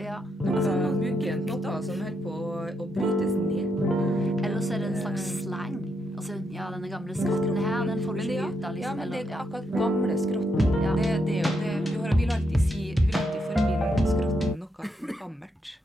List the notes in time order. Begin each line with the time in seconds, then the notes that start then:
Already playing: D3 G3 C4 F4 A#4
0.40 D3 G3
0.47 C4 F4
0.53 A4
2.96 G3 B3 D4
3.01 F4 A4
3.78 D3 G3
3.84 C4 F4
3.91 A#4
7.15 D3 G3
7.22 C4 F4
7.28 A4
9.73 G3 B3 D4
9.78 F4 A4
10.54 D#3 G3
10.60 C2 C4 F4, kick, closed hi-hat
10.67 A4
10.73 A#4
11.03 closed hi-hat
11.44 snare, clap, closed hi-hat
11.86 closed hi-hat
12.12 D#2, kick
12.30 closed hi-hat
12.55 kick
12.71 closed hi-hat
12.97 kick, closed hi-hat
13.12 A#4 D#5, snare, clap, closed hi-hat
13.56 C#2 C5 F5, closed hi-hat
13.81 D5 G5
13.92 D3 G3
13.98 D2 C4 F4, kick, closed hi-hat
14.05 A4
14.40 D2, closed hi-hat